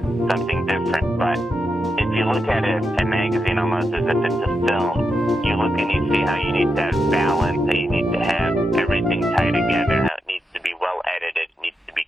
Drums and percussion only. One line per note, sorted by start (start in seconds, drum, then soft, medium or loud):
0.03 concert bass drum medium
0.36 snare soft
0.52 concert bass drum medium
0.85 snare soft
1.01 concert bass drum medium
1.34 snare soft
1.51 concert bass drum medium
1.83 snare soft
2.00 concert bass drum medium
2.33 snare soft
2.49 concert bass drum medium
2.82 snare soft
2.98 concert bass drum medium
3.31 snare soft
3.47 concert bass drum medium
3.80 snare soft
3.97 concert bass drum medium
4.29 snare soft
4.46 concert bass drum medium
4.79 snare soft
4.95 concert bass drum medium
5.28 snare soft
5.44 concert bass drum medium
5.77 snare soft
5.93 concert bass drum medium
6.26 snare soft
6.42 concert bass drum medium
6.75 snare soft
6.92 concert bass drum medium
6.92 snare medium
7.41 concert bass drum medium
7.41 snare soft
7.90 concert bass drum medium
8.23 snare soft
8.39 concert bass drum medium
8.72 snare soft
8.88 concert bass drum medium
9.21 snare soft
9.38 concert bass drum medium
9.71 snare soft
9.87 concert bass drum medium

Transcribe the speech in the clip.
something different. But if you look at a, a magazine almost as if it's a film, you look and you see how you need to have balance, how you need to have everything tied together, how it needs to be well edited, it needs to be